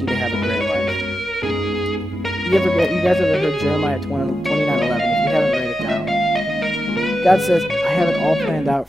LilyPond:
<<
  \new Staff \with { instrumentName = "Lead electric guitar" } { \time 4/4 \key ees \minor \tempo 4 = 110 \tuplet 3/2 { bes'4 ces''8 } des''8 bes'4 aes'4 r8 | bes'8 des''8 ees''8 des''8 aes'4 r4 | \tuplet 3/2 { des''4 ees''8 } f''8 des''8 \tuplet 3/2 { ees''4 fes''8 } f''8 ees''8 | \tuplet 3/2 { bes'4 ces''8~ } ces''4 des''4. r8 | }
  \new Staff \with { instrumentName = "Tine electric piano" } { \time 4/4 \key ees \minor <ges, aes ces' des' fes'>8 <ges, aes ces' des' fes'>8 <des' ges'>16 <ges, aes ces' des' ges'>8. <des' ees'>16 r16 <ges, aes ces' des' ees'>4~ <ges, aes ces' des' ees'>16 <ges, aes ces' des' fes'>16~ | <ges, aes ces' des' fes'>8 <ges, aes ces' des' fes'>8 <des' ees'>16 <ges, aes ces' des' ees'>8. <des' fes'>16 r16 <ges, aes ces' des' fes'>4 <ees aes bes des' f'>8~ | <ees aes bes des' f'>8 <ees aes bes des' f'>8 <des' f'>16 <ees aes bes des' f'>8. <des' f'>16 r16 <ees aes bes des' f'>4~ <ees aes bes des' f'>16 <ees aes bes des' ees'>16~ | <ees aes bes des' ees'>8 <ees aes bes des' f'>8 <des' ees'>16 <bes, ees aes des' aes'>8. <des' f'>16 r16 <ees aes bes des' f'>4~ <ees aes bes des' f'>16 <ees aes bes des' aes'>16 | }
>>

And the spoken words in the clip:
you to have a great life. You ever, you guys ever heard Jeremiah 20, 29 11? If you haven't, write it down. God says, I have it all planned out